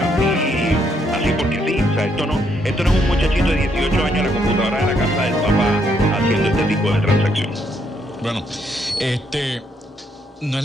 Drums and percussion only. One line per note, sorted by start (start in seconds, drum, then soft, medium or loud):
0.18 concert bass drum medium
0.18 snare medium
0.71 concert bass drum loud
0.71 snare medium
1.24 concert bass drum medium
1.24 snare medium
1.78 concert bass drum medium
1.78 snare medium
2.33 concert bass drum medium
2.33 snare medium
2.87 concert bass drum medium
2.87 snare medium
2.87 crash medium
3.22 snare medium
3.40 concert bass drum medium
3.40 snare medium
3.75 snare medium
3.92 concert bass drum medium
3.92 snare medium
4.27 snare medium
4.45 concert bass drum medium
4.45 snare medium
4.78 snare medium
4.96 concert bass drum medium
4.96 snare medium
5.48 concert bass drum medium
5.48 snare medium
5.65 snare medium
5.82 snare medium
5.99 concert bass drum loud
5.99 snare medium
6.17 snare medium
6.35 snare medium
6.53 concert bass drum medium
6.53 snare medium
6.72 snare medium
6.89 snare medium
7.08 mid tom loud
7.08 tam-tam medium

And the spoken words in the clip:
así así porque sí. O sea, esto no esto no es un muchachito de 18 años en la computadora de la casa del papá haciendo este tipo de transacciones. Bueno, este no es